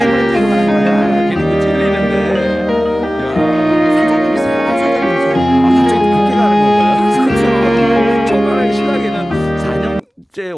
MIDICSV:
0, 0, Header, 1, 6, 480
1, 0, Start_track
1, 0, Tempo, 664452
1, 980, Time_signature, 6, 3, 24, 8
1, 3868, Tempo, 650759
1, 5788, Tempo, 681044
1, 7226, End_track
2, 0, Start_track
2, 0, Title_t, "Violin"
2, 0, Program_c, 0, 40
2, 16, Note_on_c, 0, 67, 98
2, 251, Note_on_c, 0, 65, 95
2, 262, Note_off_c, 0, 67, 0
2, 492, Note_on_c, 0, 63, 77
2, 503, Note_off_c, 0, 65, 0
2, 734, Note_on_c, 0, 65, 88
2, 745, Note_off_c, 0, 63, 0
2, 969, Note_off_c, 0, 65, 0
2, 973, Note_on_c, 0, 67, 76
2, 1636, Note_off_c, 0, 67, 0
2, 1694, Note_on_c, 0, 72, 81
2, 1943, Note_on_c, 0, 70, 68
2, 1954, Note_off_c, 0, 72, 0
2, 2190, Note_on_c, 0, 67, 71
2, 2201, Note_off_c, 0, 70, 0
2, 2427, Note_off_c, 0, 67, 0
2, 2431, Note_on_c, 0, 65, 78
2, 3152, Note_on_c, 0, 63, 70
2, 3163, Note_off_c, 0, 65, 0
2, 3395, Note_on_c, 0, 65, 80
2, 3406, Note_off_c, 0, 63, 0
2, 3630, Note_on_c, 0, 67, 96
2, 3641, Note_off_c, 0, 65, 0
2, 3869, Note_off_c, 0, 67, 0
2, 3872, Note_on_c, 0, 68, 91
2, 4578, Note_off_c, 0, 68, 0
2, 4586, Note_on_c, 0, 68, 116
2, 5287, Note_off_c, 0, 68, 0
2, 5299, Note_on_c, 0, 67, 95
2, 5543, Note_on_c, 0, 65, 86
2, 5554, Note_off_c, 0, 67, 0
2, 5791, Note_on_c, 0, 61, 77
2, 5802, Note_off_c, 0, 65, 0
2, 6023, Note_on_c, 0, 65, 86
2, 6034, Note_off_c, 0, 61, 0
2, 6740, Note_on_c, 0, 67, 64
2, 6751, Note_off_c, 0, 65, 0
2, 7226, Note_off_c, 0, 67, 0
2, 7226, End_track
3, 0, Start_track
3, 0, Title_t, "Harmonium"
3, 0, Program_c, 1, 20
3, 0, Note_on_c, 1, 49, 73
3, 0, Note_on_c, 1, 65, 57
3, 0, Note_on_c, 1, 77, 77
3, 955, Note_off_c, 1, 65, 0
3, 983, Note_off_c, 1, 49, 0
3, 984, Note_off_c, 1, 77, 0
3, 993, Note_on_c, 1, 63, 66
3, 993, Note_on_c, 1, 75, 63
3, 995, Note_on_c, 1, 58, 57
3, 2439, Note_off_c, 1, 63, 0
3, 2439, Note_off_c, 1, 75, 0
3, 2442, Note_on_c, 1, 65, 64
3, 2445, Note_on_c, 1, 73, 65
3, 3876, Note_off_c, 1, 73, 0
3, 3876, Note_on_c, 1, 75, 72
3, 3877, Note_off_c, 1, 58, 0
3, 3879, Note_on_c, 1, 56, 68
3, 5304, Note_on_c, 1, 73, 67
3, 5307, Note_off_c, 1, 75, 0
3, 6737, Note_on_c, 1, 75, 55
3, 6738, Note_off_c, 1, 73, 0
3, 6740, Note_on_c, 1, 63, 54
3, 6741, Note_on_c, 1, 58, 53
3, 6742, Note_off_c, 1, 56, 0
3, 6743, Note_off_c, 1, 65, 0
3, 7226, Note_off_c, 1, 58, 0
3, 7226, Note_off_c, 1, 63, 0
3, 7226, Note_off_c, 1, 75, 0
3, 7226, End_track
4, 0, Start_track
4, 0, Title_t, "Marimba"
4, 0, Program_c, 2, 12
4, 30, Note_on_c, 2, 65, 75
4, 100, Note_off_c, 2, 65, 0
4, 149, Note_on_c, 2, 65, 76
4, 219, Note_off_c, 2, 65, 0
4, 265, Note_on_c, 2, 61, 112
4, 337, Note_off_c, 2, 61, 0
4, 623, Note_on_c, 2, 61, 107
4, 694, Note_off_c, 2, 61, 0
4, 860, Note_on_c, 2, 65, 58
4, 931, Note_off_c, 2, 65, 0
4, 980, Note_on_c, 2, 63, 80
4, 1052, Note_off_c, 2, 63, 0
4, 1098, Note_on_c, 2, 67, 52
4, 1170, Note_off_c, 2, 67, 0
4, 1220, Note_on_c, 2, 75, 55
4, 1291, Note_off_c, 2, 75, 0
4, 1337, Note_on_c, 2, 63, 88
4, 1410, Note_off_c, 2, 63, 0
4, 1457, Note_on_c, 2, 67, 55
4, 1530, Note_off_c, 2, 67, 0
4, 1578, Note_on_c, 2, 67, 60
4, 1651, Note_off_c, 2, 67, 0
4, 1702, Note_on_c, 2, 63, 88
4, 1774, Note_off_c, 2, 63, 0
4, 2064, Note_on_c, 2, 63, 83
4, 2138, Note_off_c, 2, 63, 0
4, 2310, Note_on_c, 2, 67, 55
4, 2383, Note_off_c, 2, 67, 0
4, 2429, Note_on_c, 2, 70, 79
4, 2503, Note_off_c, 2, 70, 0
4, 2550, Note_on_c, 2, 73, 60
4, 2624, Note_off_c, 2, 73, 0
4, 2669, Note_on_c, 2, 82, 56
4, 2742, Note_off_c, 2, 82, 0
4, 2789, Note_on_c, 2, 70, 88
4, 2863, Note_off_c, 2, 70, 0
4, 2914, Note_on_c, 2, 73, 56
4, 2986, Note_off_c, 2, 73, 0
4, 3034, Note_on_c, 2, 73, 68
4, 3106, Note_off_c, 2, 73, 0
4, 3148, Note_on_c, 2, 70, 97
4, 3221, Note_off_c, 2, 70, 0
4, 3507, Note_on_c, 2, 70, 95
4, 3580, Note_off_c, 2, 70, 0
4, 3747, Note_on_c, 2, 73, 79
4, 3819, Note_off_c, 2, 73, 0
4, 3865, Note_on_c, 2, 65, 91
4, 3939, Note_off_c, 2, 65, 0
4, 3984, Note_on_c, 2, 68, 70
4, 4059, Note_off_c, 2, 68, 0
4, 4106, Note_on_c, 2, 75, 66
4, 4180, Note_off_c, 2, 75, 0
4, 4226, Note_on_c, 2, 65, 108
4, 4300, Note_off_c, 2, 65, 0
4, 4348, Note_on_c, 2, 68, 79
4, 4421, Note_off_c, 2, 68, 0
4, 4465, Note_on_c, 2, 68, 77
4, 4539, Note_off_c, 2, 68, 0
4, 4588, Note_on_c, 2, 65, 110
4, 4660, Note_off_c, 2, 65, 0
4, 4938, Note_on_c, 2, 65, 127
4, 5011, Note_off_c, 2, 65, 0
4, 5179, Note_on_c, 2, 68, 84
4, 5253, Note_off_c, 2, 68, 0
4, 5300, Note_on_c, 2, 61, 96
4, 5374, Note_off_c, 2, 61, 0
4, 5423, Note_on_c, 2, 65, 74
4, 5496, Note_off_c, 2, 65, 0
4, 5542, Note_on_c, 2, 73, 72
4, 5616, Note_off_c, 2, 73, 0
4, 5662, Note_on_c, 2, 61, 110
4, 5737, Note_off_c, 2, 61, 0
4, 5786, Note_on_c, 2, 65, 66
4, 5857, Note_off_c, 2, 65, 0
4, 5902, Note_on_c, 2, 65, 74
4, 5973, Note_off_c, 2, 65, 0
4, 6021, Note_on_c, 2, 61, 109
4, 6091, Note_off_c, 2, 61, 0
4, 6376, Note_on_c, 2, 61, 88
4, 6448, Note_off_c, 2, 61, 0
4, 6615, Note_on_c, 2, 65, 59
4, 6689, Note_off_c, 2, 65, 0
4, 6736, Note_on_c, 2, 63, 67
4, 6810, Note_off_c, 2, 63, 0
4, 6861, Note_on_c, 2, 67, 57
4, 6934, Note_off_c, 2, 67, 0
4, 6986, Note_on_c, 2, 75, 47
4, 7059, Note_off_c, 2, 75, 0
4, 7109, Note_on_c, 2, 63, 72
4, 7181, Note_off_c, 2, 63, 0
4, 7226, End_track
5, 0, Start_track
5, 0, Title_t, "Felt piano"
5, 0, Program_c, 3, 0
5, 0, Control_c, 3, 64, 127
5, 0, Note_on_c, 3, 37, 92
5, 0, Note_on_c, 3, 65, 61
5, 26, Note_on_c, 3, 61, 66
5, 170, Note_off_c, 3, 65, 0
5, 259, Note_on_c, 3, 60, 59
5, 407, Note_off_c, 3, 61, 0
5, 493, Note_on_c, 3, 61, 54
5, 501, Note_off_c, 3, 60, 0
5, 738, Note_on_c, 3, 65, 56
5, 879, Note_off_c, 3, 61, 0
5, 950, Note_off_c, 3, 37, 0
5, 976, Note_on_c, 3, 39, 74
5, 978, Note_off_c, 3, 65, 0
5, 993, Control_c, 3, 64, 0
5, 1099, Control_c, 3, 64, 127
5, 1218, Note_on_c, 3, 67, 54
5, 1460, Note_on_c, 3, 58, 59
5, 1604, Note_off_c, 3, 67, 0
5, 1691, Note_on_c, 3, 55, 47
5, 1847, Note_off_c, 3, 58, 0
5, 1939, Note_off_c, 3, 55, 0
5, 1943, Note_on_c, 3, 58, 51
5, 2187, Note_on_c, 3, 67, 47
5, 2335, Note_off_c, 3, 58, 0
5, 2401, Note_off_c, 3, 39, 0
5, 2427, Note_on_c, 3, 34, 70
5, 2432, Note_off_c, 3, 67, 0
5, 2447, Control_c, 3, 64, 0
5, 2553, Control_c, 3, 64, 127
5, 2674, Note_on_c, 3, 65, 53
5, 2906, Note_on_c, 3, 58, 57
5, 3057, Note_off_c, 3, 65, 0
5, 3137, Note_on_c, 3, 56, 47
5, 3292, Note_off_c, 3, 58, 0
5, 3380, Note_on_c, 3, 58, 59
5, 3384, Note_off_c, 3, 56, 0
5, 3625, Note_on_c, 3, 65, 62
5, 3768, Note_off_c, 3, 58, 0
5, 3838, Note_off_c, 3, 34, 0
5, 3866, Note_on_c, 3, 41, 80
5, 3867, Note_off_c, 3, 65, 0
5, 3883, Control_c, 3, 64, 0
5, 4008, Control_c, 3, 64, 127
5, 4107, Note_on_c, 3, 65, 65
5, 4348, Note_on_c, 3, 56, 67
5, 4494, Note_off_c, 3, 65, 0
5, 4578, Note_off_c, 3, 56, 0
5, 4589, Note_on_c, 3, 56, 63
5, 4820, Note_off_c, 3, 56, 0
5, 4831, Note_on_c, 3, 56, 58
5, 5066, Note_on_c, 3, 65, 74
5, 5209, Note_off_c, 3, 56, 0
5, 5273, Note_off_c, 3, 41, 0
5, 5300, Note_on_c, 3, 37, 83
5, 5305, Note_off_c, 3, 65, 0
5, 5319, Control_c, 3, 64, 0
5, 5456, Control_c, 3, 64, 127
5, 5542, Note_on_c, 3, 65, 66
5, 5792, Note_on_c, 3, 56, 72
5, 5926, Note_off_c, 3, 65, 0
5, 6022, Note_on_c, 3, 67, 59
5, 6164, Note_off_c, 3, 56, 0
5, 6251, Note_on_c, 3, 56, 49
5, 6257, Note_off_c, 3, 67, 0
5, 6492, Note_on_c, 3, 65, 53
5, 6637, Note_off_c, 3, 56, 0
5, 6708, Note_off_c, 3, 37, 0
5, 6736, Note_off_c, 3, 65, 0
5, 6737, Note_on_c, 3, 39, 69
5, 6752, Control_c, 3, 64, 0
5, 6892, Control_c, 3, 64, 127
5, 6979, Note_on_c, 3, 67, 48
5, 7226, Note_off_c, 3, 39, 0
5, 7226, Note_off_c, 3, 67, 0
5, 7226, End_track
6, 0, Start_track
6, 0, Title_t, "Cello"
6, 0, Program_c, 4, 42
6, 0, Note_on_c, 4, 58, 127
6, 254, Note_on_c, 4, 56, 111
6, 265, Note_off_c, 4, 58, 0
6, 968, Note_off_c, 4, 56, 0
6, 972, Note_on_c, 4, 55, 118
6, 2160, Note_off_c, 4, 55, 0
6, 2433, Note_on_c, 4, 63, 115
6, 3154, Note_on_c, 4, 61, 102
6, 3165, Note_off_c, 4, 63, 0
6, 3870, Note_on_c, 4, 60, 127
6, 3882, Note_off_c, 4, 61, 0
6, 4238, Note_on_c, 4, 58, 105
6, 4249, Note_off_c, 4, 60, 0
6, 4345, Note_on_c, 4, 56, 109
6, 4356, Note_off_c, 4, 58, 0
6, 4473, Note_on_c, 4, 55, 108
6, 4484, Note_off_c, 4, 56, 0
6, 4575, Note_off_c, 4, 55, 0
6, 4579, Note_on_c, 4, 56, 121
6, 5182, Note_on_c, 4, 60, 101
6, 5193, Note_off_c, 4, 56, 0
6, 5286, Note_off_c, 4, 60, 0
6, 5291, Note_on_c, 4, 58, 127
6, 6026, Note_on_c, 4, 56, 105
6, 6037, Note_off_c, 4, 58, 0
6, 6614, Note_on_c, 4, 53, 76
6, 6625, Note_off_c, 4, 56, 0
6, 6719, Note_on_c, 4, 55, 97
6, 6730, Note_off_c, 4, 53, 0
6, 7226, Note_off_c, 4, 55, 0
6, 7226, End_track
0, 0, End_of_file